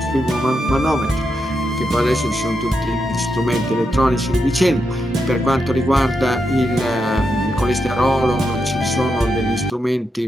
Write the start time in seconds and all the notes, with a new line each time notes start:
Already playing: D2 D3 E3 A3 E4 A5
0.28 D4 D6, snare, closed hi-hat
0.69 D2 C4, kick
1.09 D2 E4 C6, kick, closed hi-hat
1.50 D2
1.90 D2 D4, snare, closed hi-hat
2.31 A1 E4
2.71 A#1 C3 F3 A#3 C4 E4 A#5, kick, closed hi-hat
3.12 A#1
3.52 D4, snare, closed hi-hat
3.93 A#1 C4, kick
4.34 A#1 F4, kick, closed hi-hat
4.75 A#1
5.14 A#1 E4, snare, closed hi-hat
5.56 F1 F4
5.96 G1 D3 G3 A#3 F4 F5, kick, closed hi-hat
6.37 G1
6.77 E4 A5, snare, closed hi-hat
7.18 G1 D4, kick
7.58 G1 F4 G5, kick, closed hi-hat
7.99 G1
8.39 G1 D4, snare, closed hi-hat
8.80 F1 E4
9.20 G1 D4 F4, kick, closed hi-hat
9.61 G1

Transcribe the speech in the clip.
sfigmomanometro, che poi adesso ci sono tutti gli strumenti elettronici, vi dicendo. Per quanto riguarda il, il colesterolo, ci sono degli strumenti